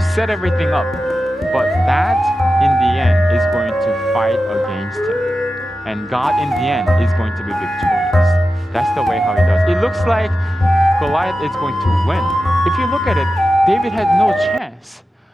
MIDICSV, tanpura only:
0, 0, Header, 1, 2, 480
1, 0, Start_track
1, 0, Tempo, 647249
1, 1297, Time_signature, 4, 2, 24, 8
1, 2732, Tempo, 634921
1, 5612, Tempo, 621762
1, 8492, Tempo, 608519
1, 11139, End_track
2, 0, Start_track
2, 0, Title_t, "Tanpura"
2, 0, Program_c, 0, 104
2, 0, Note_on_c, 0, 36, 59
2, 0, Note_on_c, 0, 43, 61
2, 0, Note_on_c, 0, 48, 58
2, 267, Note_off_c, 0, 48, 0
2, 267, Note_on_c, 0, 48, 61
2, 693, Note_off_c, 0, 36, 0
2, 696, Note_on_c, 0, 36, 67
2, 1144, Note_off_c, 0, 43, 0
2, 1144, Note_on_c, 0, 43, 54
2, 1592, Note_off_c, 0, 48, 0
2, 1595, Note_on_c, 0, 48, 57
2, 2036, Note_off_c, 0, 48, 0
2, 2036, Note_on_c, 0, 48, 65
2, 2464, Note_off_c, 0, 36, 0
2, 2467, Note_on_c, 0, 36, 58
2, 2908, Note_off_c, 0, 43, 0
2, 2911, Note_on_c, 0, 43, 54
2, 3371, Note_off_c, 0, 48, 0
2, 3371, Note_on_c, 0, 48, 60
2, 3814, Note_off_c, 0, 48, 0
2, 3814, Note_on_c, 0, 48, 61
2, 4248, Note_off_c, 0, 36, 0
2, 4251, Note_on_c, 0, 36, 60
2, 4692, Note_off_c, 0, 43, 0
2, 4695, Note_on_c, 0, 43, 58
2, 5137, Note_off_c, 0, 48, 0
2, 5137, Note_on_c, 0, 48, 59
2, 5578, Note_off_c, 0, 48, 0
2, 5578, Note_on_c, 0, 48, 58
2, 6010, Note_off_c, 0, 36, 0
2, 6013, Note_on_c, 0, 36, 58
2, 6456, Note_off_c, 0, 43, 0
2, 6459, Note_on_c, 0, 43, 55
2, 6883, Note_off_c, 0, 48, 0
2, 6883, Note_on_c, 0, 48, 57
2, 7059, Note_off_c, 0, 43, 0
2, 7059, Note_on_c, 0, 43, 63
2, 7509, Note_off_c, 0, 48, 0
2, 7509, Note_on_c, 0, 48, 55
2, 7949, Note_off_c, 0, 48, 0
2, 7949, Note_on_c, 0, 48, 59
2, 8368, Note_off_c, 0, 36, 0
2, 8371, Note_on_c, 0, 36, 63
2, 8822, Note_off_c, 0, 43, 0
2, 8822, Note_on_c, 0, 43, 54
2, 9261, Note_off_c, 0, 48, 0
2, 9264, Note_on_c, 0, 48, 53
2, 9717, Note_off_c, 0, 48, 0
2, 9717, Note_on_c, 0, 48, 64
2, 10140, Note_off_c, 0, 36, 0
2, 10143, Note_on_c, 0, 36, 56
2, 10585, Note_off_c, 0, 43, 0
2, 10588, Note_on_c, 0, 43, 52
2, 11030, Note_off_c, 0, 48, 0
2, 11030, Note_on_c, 0, 48, 60
2, 11139, Note_off_c, 0, 36, 0
2, 11139, Note_off_c, 0, 43, 0
2, 11139, Note_off_c, 0, 48, 0
2, 11139, End_track
0, 0, End_of_file